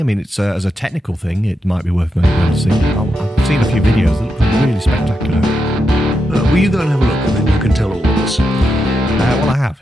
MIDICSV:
0, 0, Header, 1, 8, 480
1, 0, Start_track
1, 0, Tempo, 455235
1, 442, Time_signature, 4, 2, 24, 8
1, 10066, End_track
2, 0, Start_track
2, 0, Title_t, "Grand piano"
2, 0, Program_c, 0, 0
2, 2350, Note_on_c, 0, 74, 90
2, 2354, Note_on_c, 0, 66, 81
2, 2359, Note_on_c, 0, 69, 74
2, 2741, Note_off_c, 0, 74, 0
2, 2742, Note_off_c, 0, 66, 0
2, 2745, Note_off_c, 0, 69, 0
2, 2840, Note_on_c, 0, 66, 82
2, 2844, Note_on_c, 0, 69, 74
2, 2849, Note_on_c, 0, 74, 92
2, 3225, Note_off_c, 0, 66, 0
2, 3227, Note_off_c, 0, 69, 0
2, 3230, Note_off_c, 0, 74, 0
2, 3307, Note_on_c, 0, 66, 82
2, 3308, Note_on_c, 0, 74, 88
2, 3312, Note_on_c, 0, 69, 71
2, 3699, Note_off_c, 0, 66, 0
2, 3699, Note_off_c, 0, 74, 0
2, 3702, Note_off_c, 0, 69, 0
2, 3796, Note_on_c, 0, 69, 76
2, 3800, Note_on_c, 0, 74, 89
2, 3805, Note_on_c, 0, 66, 83
2, 4184, Note_off_c, 0, 69, 0
2, 4186, Note_off_c, 0, 74, 0
2, 4188, Note_off_c, 0, 66, 0
2, 4269, Note_on_c, 0, 66, 82
2, 4273, Note_on_c, 0, 69, 72
2, 4273, Note_on_c, 0, 74, 94
2, 4660, Note_off_c, 0, 66, 0
2, 4662, Note_off_c, 0, 69, 0
2, 4662, Note_off_c, 0, 74, 0
2, 4788, Note_on_c, 0, 69, 75
2, 4788, Note_on_c, 0, 76, 86
2, 4790, Note_on_c, 0, 66, 83
2, 5005, Note_on_c, 0, 81, 67
2, 5160, Note_off_c, 0, 69, 0
2, 5160, Note_off_c, 0, 76, 0
2, 5161, Note_off_c, 0, 66, 0
2, 5228, Note_off_c, 0, 81, 0
2, 5255, Note_on_c, 0, 66, 81
2, 5258, Note_on_c, 0, 78, 71
2, 5262, Note_on_c, 0, 74, 84
2, 5263, Note_on_c, 0, 69, 71
2, 5633, Note_off_c, 0, 66, 0
2, 5637, Note_off_c, 0, 69, 0
2, 5637, Note_off_c, 0, 74, 0
2, 5697, Note_off_c, 0, 78, 0
2, 5737, Note_on_c, 0, 66, 82
2, 5739, Note_on_c, 0, 69, 79
2, 5741, Note_on_c, 0, 74, 90
2, 6114, Note_off_c, 0, 66, 0
2, 6115, Note_off_c, 0, 69, 0
2, 6179, Note_off_c, 0, 74, 0
2, 6217, Note_on_c, 0, 69, 79
2, 6220, Note_on_c, 0, 66, 78
2, 6225, Note_on_c, 0, 74, 88
2, 6594, Note_off_c, 0, 69, 0
2, 6595, Note_off_c, 0, 66, 0
2, 6597, Note_off_c, 0, 74, 0
2, 6680, Note_on_c, 0, 66, 79
2, 6685, Note_on_c, 0, 69, 78
2, 6693, Note_on_c, 0, 74, 88
2, 7064, Note_off_c, 0, 66, 0
2, 7067, Note_off_c, 0, 69, 0
2, 7071, Note_off_c, 0, 74, 0
2, 7155, Note_on_c, 0, 66, 81
2, 7164, Note_on_c, 0, 69, 75
2, 7164, Note_on_c, 0, 71, 87
2, 7542, Note_off_c, 0, 66, 0
2, 7546, Note_off_c, 0, 69, 0
2, 7546, Note_off_c, 0, 71, 0
2, 7626, Note_on_c, 0, 66, 88
2, 7631, Note_on_c, 0, 69, 77
2, 7634, Note_on_c, 0, 74, 97
2, 8017, Note_off_c, 0, 66, 0
2, 8020, Note_off_c, 0, 69, 0
2, 8021, Note_off_c, 0, 74, 0
2, 8108, Note_on_c, 0, 66, 76
2, 8111, Note_on_c, 0, 69, 73
2, 8111, Note_on_c, 0, 76, 93
2, 8498, Note_off_c, 0, 66, 0
2, 8499, Note_off_c, 0, 69, 0
2, 8499, Note_off_c, 0, 76, 0
2, 8604, Note_on_c, 0, 66, 78
2, 8605, Note_on_c, 0, 69, 77
2, 8611, Note_on_c, 0, 72, 93
2, 8986, Note_off_c, 0, 66, 0
2, 8986, Note_off_c, 0, 69, 0
2, 8989, Note_off_c, 0, 72, 0
2, 9084, Note_on_c, 0, 69, 71
2, 9090, Note_on_c, 0, 66, 83
2, 9101, Note_on_c, 0, 76, 88
2, 9466, Note_off_c, 0, 69, 0
2, 9469, Note_off_c, 0, 66, 0
2, 9474, Note_off_c, 0, 76, 0
2, 9574, Note_on_c, 0, 69, 77
2, 9576, Note_on_c, 0, 66, 85
2, 9584, Note_on_c, 0, 74, 91
2, 9951, Note_off_c, 0, 69, 0
2, 9952, Note_off_c, 0, 66, 0
2, 9956, Note_off_c, 0, 74, 0
2, 10066, End_track
3, 0, Start_track
3, 0, Title_t, "Overdriven electric guitar"
3, 0, Program_c, 1, 29
3, 2369, Note_on_c, 1, 38, 94
3, 2380, Note_on_c, 1, 45, 95
3, 2383, Note_on_c, 1, 50, 96
3, 2599, Note_off_c, 1, 38, 0
3, 2604, Note_off_c, 1, 45, 0
3, 2606, Note_off_c, 1, 50, 0
3, 2613, Note_on_c, 1, 38, 61
3, 2626, Note_on_c, 1, 45, 71
3, 2800, Note_off_c, 1, 38, 0
3, 2806, Note_off_c, 1, 45, 0
3, 2850, Note_on_c, 1, 38, 68
3, 2860, Note_on_c, 1, 45, 67
3, 2954, Note_off_c, 1, 38, 0
3, 2958, Note_on_c, 1, 43, 84
3, 2963, Note_off_c, 1, 45, 0
3, 2968, Note_on_c, 1, 50, 96
3, 3069, Note_off_c, 1, 43, 0
3, 3073, Note_on_c, 1, 38, 64
3, 3076, Note_off_c, 1, 50, 0
3, 3080, Note_on_c, 1, 45, 64
3, 3270, Note_off_c, 1, 38, 0
3, 3274, Note_off_c, 1, 45, 0
3, 3560, Note_on_c, 1, 48, 85
3, 3566, Note_on_c, 1, 55, 99
3, 3568, Note_on_c, 1, 60, 98
3, 3794, Note_off_c, 1, 48, 0
3, 3798, Note_off_c, 1, 55, 0
3, 3798, Note_off_c, 1, 60, 0
3, 3816, Note_on_c, 1, 38, 60
3, 3820, Note_on_c, 1, 45, 69
3, 3915, Note_off_c, 1, 38, 0
3, 3927, Note_off_c, 1, 45, 0
3, 3928, Note_on_c, 1, 38, 59
3, 3940, Note_on_c, 1, 45, 66
3, 4046, Note_off_c, 1, 38, 0
3, 4050, Note_off_c, 1, 45, 0
3, 4050, Note_on_c, 1, 44, 90
3, 4054, Note_on_c, 1, 51, 105
3, 4159, Note_off_c, 1, 44, 0
3, 4161, Note_off_c, 1, 51, 0
3, 4181, Note_on_c, 1, 45, 70
3, 4186, Note_on_c, 1, 38, 65
3, 4364, Note_off_c, 1, 45, 0
3, 4366, Note_off_c, 1, 38, 0
3, 4660, Note_on_c, 1, 45, 85
3, 4661, Note_on_c, 1, 52, 84
3, 4667, Note_on_c, 1, 57, 98
3, 4885, Note_off_c, 1, 45, 0
3, 4885, Note_off_c, 1, 52, 0
3, 4888, Note_off_c, 1, 57, 0
3, 5138, Note_on_c, 1, 41, 91
3, 5141, Note_on_c, 1, 48, 103
3, 5243, Note_off_c, 1, 41, 0
3, 5245, Note_off_c, 1, 48, 0
3, 5256, Note_on_c, 1, 38, 66
3, 5262, Note_on_c, 1, 45, 71
3, 5354, Note_off_c, 1, 38, 0
3, 5372, Note_off_c, 1, 45, 0
3, 5488, Note_on_c, 1, 38, 62
3, 5495, Note_on_c, 1, 45, 74
3, 5606, Note_off_c, 1, 38, 0
3, 5609, Note_off_c, 1, 45, 0
3, 5621, Note_on_c, 1, 38, 62
3, 5625, Note_on_c, 1, 45, 74
3, 5715, Note_off_c, 1, 38, 0
3, 5720, Note_off_c, 1, 45, 0
3, 5727, Note_on_c, 1, 38, 96
3, 5733, Note_on_c, 1, 45, 92
3, 5742, Note_on_c, 1, 50, 96
3, 6078, Note_off_c, 1, 38, 0
3, 6080, Note_off_c, 1, 45, 0
3, 6085, Note_off_c, 1, 50, 0
3, 6089, Note_on_c, 1, 38, 59
3, 6093, Note_on_c, 1, 45, 70
3, 6189, Note_off_c, 1, 38, 0
3, 6194, Note_off_c, 1, 45, 0
3, 6202, Note_on_c, 1, 38, 94
3, 6206, Note_on_c, 1, 45, 97
3, 6214, Note_on_c, 1, 50, 114
3, 6435, Note_off_c, 1, 38, 0
3, 6437, Note_off_c, 1, 45, 0
3, 6441, Note_off_c, 1, 50, 0
3, 6461, Note_on_c, 1, 38, 57
3, 6472, Note_on_c, 1, 45, 72
3, 6643, Note_off_c, 1, 38, 0
3, 6649, Note_off_c, 1, 45, 0
3, 6712, Note_on_c, 1, 38, 67
3, 6713, Note_on_c, 1, 45, 66
3, 6817, Note_off_c, 1, 38, 0
3, 6817, Note_off_c, 1, 45, 0
3, 6830, Note_on_c, 1, 43, 87
3, 6834, Note_on_c, 1, 50, 100
3, 6929, Note_off_c, 1, 43, 0
3, 6931, Note_off_c, 1, 50, 0
3, 6943, Note_on_c, 1, 38, 65
3, 6943, Note_on_c, 1, 45, 69
3, 7124, Note_off_c, 1, 38, 0
3, 7124, Note_off_c, 1, 45, 0
3, 7415, Note_on_c, 1, 48, 90
3, 7419, Note_on_c, 1, 55, 95
3, 7427, Note_on_c, 1, 60, 106
3, 7640, Note_off_c, 1, 48, 0
3, 7642, Note_off_c, 1, 55, 0
3, 7645, Note_on_c, 1, 38, 63
3, 7647, Note_off_c, 1, 60, 0
3, 7652, Note_on_c, 1, 45, 66
3, 7747, Note_off_c, 1, 38, 0
3, 7752, Note_off_c, 1, 45, 0
3, 7760, Note_on_c, 1, 38, 66
3, 7764, Note_on_c, 1, 45, 69
3, 7866, Note_off_c, 1, 38, 0
3, 7870, Note_on_c, 1, 44, 96
3, 7874, Note_off_c, 1, 45, 0
3, 7878, Note_on_c, 1, 51, 99
3, 7988, Note_off_c, 1, 44, 0
3, 7992, Note_off_c, 1, 51, 0
3, 8005, Note_on_c, 1, 38, 63
3, 8007, Note_on_c, 1, 45, 68
3, 8194, Note_off_c, 1, 38, 0
3, 8195, Note_off_c, 1, 45, 0
3, 8478, Note_on_c, 1, 45, 86
3, 8485, Note_on_c, 1, 52, 87
3, 8494, Note_on_c, 1, 57, 92
3, 8712, Note_off_c, 1, 45, 0
3, 8715, Note_off_c, 1, 52, 0
3, 8719, Note_off_c, 1, 57, 0
3, 8850, Note_on_c, 1, 48, 85
3, 8853, Note_on_c, 1, 60, 93
3, 8856, Note_on_c, 1, 55, 91
3, 9078, Note_off_c, 1, 48, 0
3, 9079, Note_off_c, 1, 60, 0
3, 9080, Note_off_c, 1, 55, 0
3, 9083, Note_on_c, 1, 38, 94
3, 9097, Note_on_c, 1, 45, 98
3, 9099, Note_on_c, 1, 50, 110
3, 9314, Note_off_c, 1, 38, 0
3, 9321, Note_off_c, 1, 45, 0
3, 9322, Note_off_c, 1, 50, 0
3, 9322, Note_on_c, 1, 48, 94
3, 9333, Note_on_c, 1, 55, 88
3, 9334, Note_on_c, 1, 60, 103
3, 9553, Note_off_c, 1, 48, 0
3, 9559, Note_off_c, 1, 55, 0
3, 9560, Note_off_c, 1, 60, 0
3, 9565, Note_on_c, 1, 38, 88
3, 9569, Note_on_c, 1, 45, 96
3, 9675, Note_off_c, 1, 38, 0
3, 9677, Note_off_c, 1, 45, 0
3, 9681, Note_on_c, 1, 41, 88
3, 9697, Note_on_c, 1, 48, 91
3, 9793, Note_off_c, 1, 41, 0
3, 9795, Note_off_c, 1, 48, 0
3, 9807, Note_on_c, 1, 48, 88
3, 9818, Note_on_c, 1, 55, 102
3, 9916, Note_off_c, 1, 48, 0
3, 9922, Note_off_c, 1, 55, 0
3, 9927, Note_on_c, 1, 38, 83
3, 9937, Note_on_c, 1, 45, 99
3, 10032, Note_off_c, 1, 38, 0
3, 10041, Note_off_c, 1, 45, 0
3, 10066, End_track
4, 0, Start_track
4, 0, Title_t, "Picked electric bass"
4, 0, Program_c, 2, 34
4, 2363, Note_on_c, 2, 26, 92
4, 2586, Note_off_c, 2, 26, 0
4, 2598, Note_on_c, 2, 26, 76
4, 2824, Note_off_c, 2, 26, 0
4, 2853, Note_on_c, 2, 26, 75
4, 2956, Note_off_c, 2, 26, 0
4, 2963, Note_on_c, 2, 31, 89
4, 3074, Note_off_c, 2, 31, 0
4, 3091, Note_on_c, 2, 26, 77
4, 3311, Note_off_c, 2, 26, 0
4, 3561, Note_on_c, 2, 36, 96
4, 3785, Note_off_c, 2, 36, 0
4, 3808, Note_on_c, 2, 26, 76
4, 3915, Note_off_c, 2, 26, 0
4, 3921, Note_on_c, 2, 26, 77
4, 4034, Note_off_c, 2, 26, 0
4, 4044, Note_on_c, 2, 32, 90
4, 4155, Note_off_c, 2, 32, 0
4, 4164, Note_on_c, 2, 26, 78
4, 4387, Note_off_c, 2, 26, 0
4, 4639, Note_on_c, 2, 33, 90
4, 4864, Note_off_c, 2, 33, 0
4, 5127, Note_on_c, 2, 29, 88
4, 5237, Note_off_c, 2, 29, 0
4, 5257, Note_on_c, 2, 26, 84
4, 5362, Note_off_c, 2, 26, 0
4, 5505, Note_on_c, 2, 26, 79
4, 5606, Note_off_c, 2, 26, 0
4, 5631, Note_on_c, 2, 26, 75
4, 5730, Note_off_c, 2, 26, 0
4, 5738, Note_on_c, 2, 26, 91
4, 6066, Note_off_c, 2, 26, 0
4, 6097, Note_on_c, 2, 26, 79
4, 6202, Note_off_c, 2, 26, 0
4, 6206, Note_on_c, 2, 26, 92
4, 6427, Note_off_c, 2, 26, 0
4, 6460, Note_on_c, 2, 26, 82
4, 6675, Note_off_c, 2, 26, 0
4, 6697, Note_on_c, 2, 26, 78
4, 6797, Note_off_c, 2, 26, 0
4, 6803, Note_on_c, 2, 31, 92
4, 6914, Note_off_c, 2, 31, 0
4, 6929, Note_on_c, 2, 26, 75
4, 7148, Note_off_c, 2, 26, 0
4, 7406, Note_on_c, 2, 36, 94
4, 7627, Note_off_c, 2, 36, 0
4, 7650, Note_on_c, 2, 26, 79
4, 7757, Note_off_c, 2, 26, 0
4, 7769, Note_on_c, 2, 26, 82
4, 7877, Note_off_c, 2, 26, 0
4, 7891, Note_on_c, 2, 32, 92
4, 7997, Note_off_c, 2, 32, 0
4, 8019, Note_on_c, 2, 26, 76
4, 8233, Note_off_c, 2, 26, 0
4, 8482, Note_on_c, 2, 33, 86
4, 8704, Note_off_c, 2, 33, 0
4, 8841, Note_on_c, 2, 36, 87
4, 9063, Note_off_c, 2, 36, 0
4, 9075, Note_on_c, 2, 26, 89
4, 9300, Note_off_c, 2, 26, 0
4, 9334, Note_on_c, 2, 36, 88
4, 9550, Note_off_c, 2, 36, 0
4, 9571, Note_on_c, 2, 26, 92
4, 9677, Note_off_c, 2, 26, 0
4, 9681, Note_on_c, 2, 29, 90
4, 9792, Note_off_c, 2, 29, 0
4, 9804, Note_on_c, 2, 36, 89
4, 9914, Note_off_c, 2, 36, 0
4, 9930, Note_on_c, 2, 26, 92
4, 10037, Note_off_c, 2, 26, 0
4, 10066, End_track
5, 0, Start_track
5, 0, Title_t, "Muted distorted electric guitar strokes"
5, 4532, Note_on_c, 9, 29, 56
5, 4638, Note_off_c, 9, 29, 0
5, 4891, Note_on_c, 9, 29, 58
5, 4996, Note_off_c, 9, 29, 0
5, 5372, Note_on_c, 9, 29, 57
5, 5478, Note_off_c, 9, 29, 0
5, 8348, Note_on_c, 9, 29, 58
5, 8454, Note_off_c, 9, 29, 0
5, 8731, Note_on_c, 9, 29, 57
5, 8837, Note_off_c, 9, 29, 0
5, 10066, End_track
6, 0, Start_track
6, 0, Title_t, "Muted overdriven electric guitar strokes"
6, 4543, Note_on_c, 9, 29, 59
6, 4649, Note_off_c, 9, 29, 0
6, 4895, Note_on_c, 9, 29, 58
6, 5000, Note_off_c, 9, 29, 0
6, 5367, Note_on_c, 9, 29, 57
6, 5472, Note_off_c, 9, 29, 0
6, 8371, Note_on_c, 9, 29, 55
6, 8477, Note_off_c, 9, 29, 0
6, 8738, Note_on_c, 9, 29, 54
6, 8844, Note_off_c, 9, 29, 0
6, 10066, End_track
7, 0, Start_track
7, 0, Title_t, "Muted picked electric bass strokes"
7, 4544, Note_on_c, 9, 29, 43
7, 4650, Note_off_c, 9, 29, 0
7, 4911, Note_on_c, 9, 29, 39
7, 5016, Note_off_c, 9, 29, 0
7, 5388, Note_on_c, 9, 29, 41
7, 5494, Note_off_c, 9, 29, 0
7, 8380, Note_on_c, 9, 29, 43
7, 8486, Note_off_c, 9, 29, 0
7, 8749, Note_on_c, 9, 29, 41
7, 8855, Note_off_c, 9, 29, 0
7, 10066, End_track
8, 0, Start_track
8, 0, Title_t, "Drums"
8, 448, Note_on_c, 9, 42, 55
8, 554, Note_off_c, 9, 42, 0
8, 929, Note_on_c, 9, 42, 56
8, 1035, Note_off_c, 9, 42, 0
8, 1418, Note_on_c, 9, 42, 58
8, 1524, Note_off_c, 9, 42, 0
8, 1886, Note_on_c, 9, 42, 59
8, 1992, Note_off_c, 9, 42, 0
8, 2366, Note_on_c, 9, 36, 101
8, 2372, Note_on_c, 9, 51, 94
8, 2471, Note_off_c, 9, 36, 0
8, 2477, Note_off_c, 9, 51, 0
8, 2609, Note_on_c, 9, 51, 73
8, 2715, Note_off_c, 9, 51, 0
8, 2849, Note_on_c, 9, 51, 97
8, 2859, Note_on_c, 9, 38, 102
8, 2954, Note_off_c, 9, 51, 0
8, 2964, Note_on_c, 9, 36, 104
8, 2965, Note_off_c, 9, 38, 0
8, 3069, Note_off_c, 9, 36, 0
8, 3084, Note_on_c, 9, 51, 72
8, 3189, Note_off_c, 9, 51, 0
8, 3326, Note_on_c, 9, 51, 100
8, 3431, Note_off_c, 9, 51, 0
8, 3563, Note_on_c, 9, 36, 101
8, 3568, Note_on_c, 9, 51, 75
8, 3668, Note_off_c, 9, 36, 0
8, 3674, Note_off_c, 9, 51, 0
8, 3806, Note_on_c, 9, 51, 98
8, 3817, Note_on_c, 9, 38, 108
8, 3912, Note_off_c, 9, 51, 0
8, 3922, Note_off_c, 9, 38, 0
8, 4044, Note_on_c, 9, 36, 101
8, 4050, Note_on_c, 9, 51, 71
8, 4150, Note_off_c, 9, 36, 0
8, 4156, Note_off_c, 9, 51, 0
8, 4286, Note_on_c, 9, 36, 109
8, 4287, Note_on_c, 9, 51, 96
8, 4391, Note_off_c, 9, 36, 0
8, 4392, Note_off_c, 9, 51, 0
8, 4527, Note_on_c, 9, 51, 69
8, 4632, Note_off_c, 9, 51, 0
8, 4643, Note_on_c, 9, 36, 98
8, 4749, Note_off_c, 9, 36, 0
8, 4760, Note_on_c, 9, 51, 85
8, 4770, Note_on_c, 9, 38, 109
8, 4865, Note_off_c, 9, 51, 0
8, 4876, Note_off_c, 9, 38, 0
8, 5007, Note_on_c, 9, 51, 66
8, 5113, Note_off_c, 9, 51, 0
8, 5126, Note_on_c, 9, 36, 103
8, 5231, Note_off_c, 9, 36, 0
8, 5244, Note_on_c, 9, 51, 89
8, 5350, Note_off_c, 9, 51, 0
8, 5484, Note_on_c, 9, 51, 65
8, 5589, Note_off_c, 9, 51, 0
8, 5716, Note_on_c, 9, 51, 87
8, 5727, Note_on_c, 9, 38, 106
8, 5822, Note_off_c, 9, 51, 0
8, 5832, Note_off_c, 9, 38, 0
8, 5962, Note_on_c, 9, 51, 63
8, 6068, Note_off_c, 9, 51, 0
8, 6201, Note_on_c, 9, 51, 94
8, 6205, Note_on_c, 9, 36, 103
8, 6307, Note_off_c, 9, 51, 0
8, 6310, Note_off_c, 9, 36, 0
8, 6448, Note_on_c, 9, 51, 69
8, 6554, Note_off_c, 9, 51, 0
8, 6687, Note_on_c, 9, 51, 90
8, 6698, Note_on_c, 9, 38, 111
8, 6792, Note_off_c, 9, 51, 0
8, 6803, Note_off_c, 9, 38, 0
8, 6806, Note_on_c, 9, 36, 107
8, 6912, Note_off_c, 9, 36, 0
8, 6936, Note_on_c, 9, 51, 73
8, 7041, Note_off_c, 9, 51, 0
8, 7169, Note_on_c, 9, 51, 107
8, 7274, Note_off_c, 9, 51, 0
8, 7407, Note_on_c, 9, 36, 99
8, 7410, Note_on_c, 9, 51, 73
8, 7513, Note_off_c, 9, 36, 0
8, 7515, Note_off_c, 9, 51, 0
8, 7655, Note_on_c, 9, 51, 95
8, 7665, Note_on_c, 9, 38, 101
8, 7760, Note_off_c, 9, 51, 0
8, 7771, Note_off_c, 9, 38, 0
8, 7888, Note_on_c, 9, 36, 101
8, 7896, Note_on_c, 9, 51, 74
8, 7993, Note_off_c, 9, 36, 0
8, 8001, Note_off_c, 9, 51, 0
8, 8125, Note_on_c, 9, 36, 105
8, 8127, Note_on_c, 9, 51, 101
8, 8231, Note_off_c, 9, 36, 0
8, 8232, Note_off_c, 9, 51, 0
8, 8367, Note_on_c, 9, 51, 73
8, 8472, Note_off_c, 9, 51, 0
8, 8485, Note_on_c, 9, 36, 104
8, 8590, Note_off_c, 9, 36, 0
8, 8601, Note_on_c, 9, 51, 99
8, 8611, Note_on_c, 9, 38, 109
8, 8706, Note_off_c, 9, 51, 0
8, 8717, Note_off_c, 9, 38, 0
8, 8840, Note_on_c, 9, 51, 73
8, 8841, Note_on_c, 9, 36, 104
8, 8946, Note_off_c, 9, 36, 0
8, 8946, Note_off_c, 9, 51, 0
8, 9077, Note_on_c, 9, 51, 93
8, 9079, Note_on_c, 9, 36, 106
8, 9182, Note_off_c, 9, 51, 0
8, 9184, Note_off_c, 9, 36, 0
8, 9313, Note_on_c, 9, 51, 70
8, 9418, Note_off_c, 9, 51, 0
8, 9561, Note_on_c, 9, 38, 61
8, 9667, Note_off_c, 9, 38, 0
8, 9688, Note_on_c, 9, 38, 72
8, 9793, Note_off_c, 9, 38, 0
8, 9808, Note_on_c, 9, 38, 85
8, 9914, Note_off_c, 9, 38, 0
8, 9934, Note_on_c, 9, 38, 91
8, 10040, Note_off_c, 9, 38, 0
8, 10066, End_track
0, 0, End_of_file